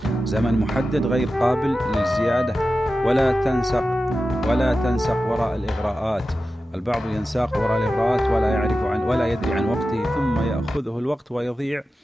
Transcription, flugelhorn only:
1.32 G4
1.53 A4
1.74 B4
1.94 D#5
2.57 A4
2.89 G4
3.51 F#4
4.14 E4
4.45 D4
4.76 F#4
4.97 A4
7.52 C5
7.58 B4
7.89 G4
8.51 F#4
9.13 E4
9.44 G4
9.75 A4
9.96 B4

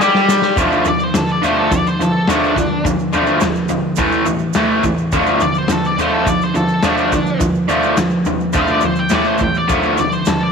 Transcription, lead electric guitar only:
0.88 D5
1.03 C5
1.17 A4
1.32 D5
1.44 C5
1.60 A4
1.74 D5
1.88 C5
2.02 A4
2.29 D4
5.42 D5
5.58 C5
5.72 A4
5.86 D5
6.00 C5
6.13 A4
6.29 D5
6.44 C5
6.56 A4
6.85 D4
8.57 F5
8.71 D5
8.85 C5
8.99 G5
9.14 D5
9.27 C5
9.44 G5
9.57 D5
9.99 D5
10.13 C5
10.28 A4
10.43 D5

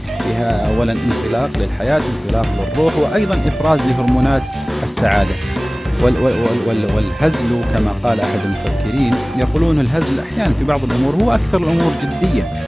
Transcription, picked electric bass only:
0.04 G1
0.19 A#1
0.50 A#1
0.64 D2
0.95 D2
1.08 D2
1.38 D2
1.54 G1
1.83 G1
1.99 G1
2.30 G1
2.43 A#1
2.74 A#1
2.88 D2
3.18 D2
3.33 G1
3.61 G1
3.79 A#1
4.08 A#1
4.22 D2
4.54 D2
4.68 D2
4.97 D2
5.12 C2
5.43 C2
5.56 C2
5.85 C2
6.00 D#2
6.31 D#2
6.44 G2
6.74 G2
6.89 C2
7.20 C2
7.32 D#2
7.63 D#2
7.77 G2
8.06 G2
8.23 G2
8.52 F1
8.67 G1
8.96 G1
9.09 G1
9.41 G1
9.55 A#1
9.85 A#1
10.00 D2
10.30 D2
10.46 G1
10.74 G1
10.88 A#1
11.20 A#1
11.34 D2
11.63 D2
11.76 D2
12.08 D2
12.23 D#2
12.52 D#2

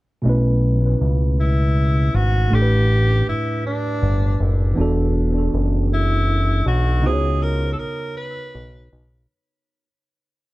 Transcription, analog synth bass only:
0.25 B1
1.01 C#2
2.14 G#1
2.52 A1
3.27 G1
4.02 G1
4.40 F#1
4.78 E1
5.53 F#1
6.66 B1
7.04 C#2
7.79 B1
8.55 B1
8.92 B1

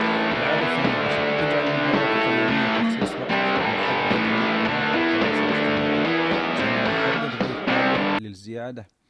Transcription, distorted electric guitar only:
Already playing: A2 E3 A3
0.32 D3 A3 D4
0.59 E3 B3 E4
0.87 D3 A3 D4
1.94 A3 E4 A4
2.49 A2 E3 A3
2.77 muted distorted electric guitar stroke
3.30 C3 G3 C4
3.57 G2 D3 G3
4.13 A2 E3 A3
4.67 D3 A3 D4
4.94 E3 B3 E4
5.23 D3 A3 D4
5.51 D3 A3 D4
6.05 E3 B3 E4
6.60 C3 G3 C4
6.86 A2 E3 A3
7.13 muted distorted electric guitar stroke
7.67 C3 G3 C4
7.95 G2 D3 G3

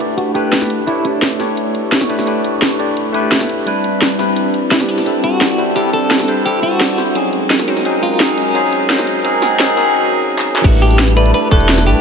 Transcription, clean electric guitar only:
Already playing: E4
0.17 F#4
0.35 G4
0.87 E4
1.05 D4
4.71 E4
4.89 G4
5.24 F#4
5.76 G4
5.93 A4
6.46 G4
6.63 F#4
7.50 D#4
7.68 F#4
8.03 F4
8.20 D#4
8.38 C#4
10.65 F#4
10.82 G4
11.17 B4
11.34 B4
11.52 A4
11.87 G4

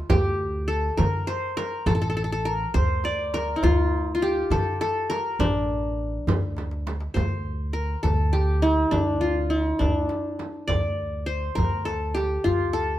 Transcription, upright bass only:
0.10 D2
0.98 D3
1.86 A1
2.74 D2
3.63 D2
4.50 D3
5.39 A1
6.27 D2
7.16 D2
8.04 D2
8.92 D2
9.80 D2
10.70 D2
11.57 D2
12.46 D2

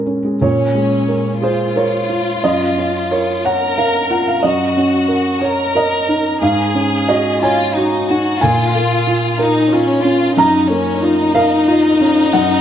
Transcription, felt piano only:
Already playing: A#2 G#3 C#4 A#4
0.07 C#4
0.24 G#3
0.41 A#2 C#5
0.75 G#3
1.09 A#4
1.42 G#4 C5
1.76 A#4 C#5
2.09 F4
2.44 F#2 D#5
2.77 C#4
3.11 A#4 C#5
3.45 C#5 F#5
3.78 A#4 F5
4.10 F4 F#5
4.28 F5
4.43 F#2 D#5
4.77 C#4
5.08 A#4
5.42 C#5
5.75 A#4 D#5
6.09 D#4
6.42 G#2 F5
6.75 C#4
7.09 F#4 D#5
7.43 C#5 G#5
7.77 F#4
8.10 D#4
8.41 A#2 G#5
8.75 A#3
9.07 F4
9.39 A#4
9.72 F4
10.05 C#4
10.37 F#2 A#5
10.70 A#3
11.03 F4
11.35 A#4 F5
11.68 F4
12.01 C#4
12.33 F#2 F#5

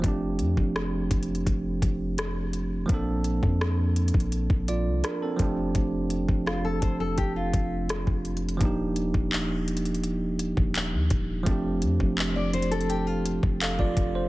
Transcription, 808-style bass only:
0.04 F1
0.40 F2
0.57 F1
1.11 F1
1.47 F1
1.82 F1
2.89 A#1
3.43 F2
4.14 A#1
4.50 A#1
4.86 C2
5.39 F1
5.75 F1
6.29 F1
6.82 F1
7.18 F1
7.54 F1
8.07 F1
8.61 D#1
9.14 D#1
10.57 D#1
10.93 D#2
11.11 D#1
11.47 F1
11.83 F2
12.00 F1
13.43 F1
13.79 F1

